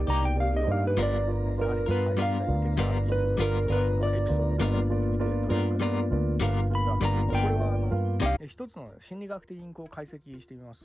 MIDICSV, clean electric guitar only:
0, 0, Header, 1, 2, 480
1, 0, Start_track
1, 0, Tempo, 603015
1, 783, Time_signature, 12, 3, 24, 8
1, 6665, End_track
2, 0, Start_track
2, 0, Title_t, "Clean electric guitar"
2, 0, Program_c, 0, 27
2, 57, Note_on_c, 0, 67, 55
2, 69, Note_on_c, 0, 63, 46
2, 85, Note_on_c, 0, 58, 43
2, 204, Note_off_c, 0, 67, 0
2, 210, Note_off_c, 0, 63, 0
2, 219, Note_off_c, 0, 58, 0
2, 772, Note_on_c, 0, 55, 71
2, 777, Note_on_c, 0, 59, 81
2, 785, Note_on_c, 0, 65, 82
2, 789, Note_on_c, 0, 70, 84
2, 922, Note_off_c, 0, 55, 0
2, 924, Note_off_c, 0, 59, 0
2, 928, Note_off_c, 0, 65, 0
2, 930, Note_off_c, 0, 70, 0
2, 1484, Note_on_c, 0, 70, 52
2, 1497, Note_on_c, 0, 65, 48
2, 1513, Note_on_c, 0, 59, 44
2, 1637, Note_off_c, 0, 70, 0
2, 1644, Note_off_c, 0, 65, 0
2, 1652, Note_off_c, 0, 59, 0
2, 1726, Note_on_c, 0, 55, 59
2, 1734, Note_on_c, 0, 59, 63
2, 1742, Note_on_c, 0, 65, 60
2, 1752, Note_on_c, 0, 70, 61
2, 1879, Note_off_c, 0, 55, 0
2, 1883, Note_off_c, 0, 59, 0
2, 1886, Note_off_c, 0, 65, 0
2, 1892, Note_off_c, 0, 70, 0
2, 2209, Note_on_c, 0, 55, 87
2, 2213, Note_on_c, 0, 59, 78
2, 2220, Note_on_c, 0, 65, 79
2, 2227, Note_on_c, 0, 70, 86
2, 2360, Note_off_c, 0, 55, 0
2, 2362, Note_off_c, 0, 59, 0
2, 2365, Note_off_c, 0, 65, 0
2, 2369, Note_off_c, 0, 70, 0
2, 2686, Note_on_c, 0, 55, 62
2, 2695, Note_on_c, 0, 59, 61
2, 2707, Note_on_c, 0, 65, 70
2, 2712, Note_on_c, 0, 70, 68
2, 2839, Note_off_c, 0, 55, 0
2, 2843, Note_off_c, 0, 59, 0
2, 2849, Note_off_c, 0, 65, 0
2, 2852, Note_off_c, 0, 70, 0
2, 2932, Note_on_c, 0, 70, 58
2, 2946, Note_on_c, 0, 65, 50
2, 2963, Note_on_c, 0, 59, 44
2, 3082, Note_off_c, 0, 70, 0
2, 3088, Note_off_c, 0, 65, 0
2, 3097, Note_off_c, 0, 59, 0
2, 3661, Note_on_c, 0, 55, 79
2, 3668, Note_on_c, 0, 59, 87
2, 3674, Note_on_c, 0, 65, 87
2, 3678, Note_on_c, 0, 70, 99
2, 3806, Note_off_c, 0, 55, 0
2, 3809, Note_off_c, 0, 59, 0
2, 3813, Note_off_c, 0, 65, 0
2, 3815, Note_off_c, 0, 70, 0
2, 4380, Note_on_c, 0, 70, 67
2, 4393, Note_on_c, 0, 65, 62
2, 4405, Note_on_c, 0, 59, 47
2, 4525, Note_off_c, 0, 70, 0
2, 4532, Note_off_c, 0, 65, 0
2, 4538, Note_off_c, 0, 59, 0
2, 4614, Note_on_c, 0, 55, 65
2, 4623, Note_on_c, 0, 59, 71
2, 4632, Note_on_c, 0, 65, 67
2, 4638, Note_on_c, 0, 70, 80
2, 4763, Note_off_c, 0, 55, 0
2, 4767, Note_off_c, 0, 59, 0
2, 4772, Note_off_c, 0, 65, 0
2, 4775, Note_off_c, 0, 70, 0
2, 5094, Note_on_c, 0, 55, 92
2, 5101, Note_on_c, 0, 59, 96
2, 5110, Note_on_c, 0, 65, 94
2, 5114, Note_on_c, 0, 70, 96
2, 5243, Note_off_c, 0, 55, 0
2, 5247, Note_off_c, 0, 59, 0
2, 5251, Note_off_c, 0, 65, 0
2, 5253, Note_off_c, 0, 70, 0
2, 5579, Note_on_c, 0, 55, 62
2, 5587, Note_on_c, 0, 59, 62
2, 5596, Note_on_c, 0, 65, 63
2, 5602, Note_on_c, 0, 70, 70
2, 5725, Note_off_c, 0, 55, 0
2, 5729, Note_off_c, 0, 59, 0
2, 5734, Note_off_c, 0, 65, 0
2, 5737, Note_off_c, 0, 70, 0
2, 5813, Note_on_c, 0, 70, 59
2, 5833, Note_on_c, 0, 65, 54
2, 5842, Note_on_c, 0, 59, 47
2, 5963, Note_off_c, 0, 70, 0
2, 5972, Note_off_c, 0, 65, 0
2, 5977, Note_off_c, 0, 59, 0
2, 6528, Note_on_c, 0, 48, 90
2, 6539, Note_on_c, 0, 58, 92
2, 6546, Note_on_c, 0, 63, 90
2, 6548, Note_on_c, 0, 67, 96
2, 6665, Note_off_c, 0, 48, 0
2, 6665, Note_off_c, 0, 58, 0
2, 6665, Note_off_c, 0, 63, 0
2, 6665, Note_off_c, 0, 67, 0
2, 6665, End_track
0, 0, End_of_file